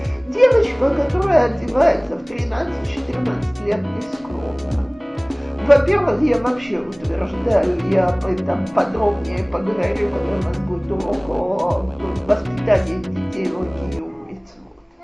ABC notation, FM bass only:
X:1
M:4/4
L:1/16
Q:"Swing 16ths" 1/4=103
K:C#m
V:1 name="FM bass" clef=bass
z6 z G,,, C,,3 z4 z | z4 z B,,, B,,,3 F,,2 z4 z | z6 z G,,, G,,,4 z4 | z4 z B,,, B,,,3 F,,2 z4 z |
z6 z G,,, C,,3 z4 z | z4 z B,,, B,,,3 F,,2 z4 z |]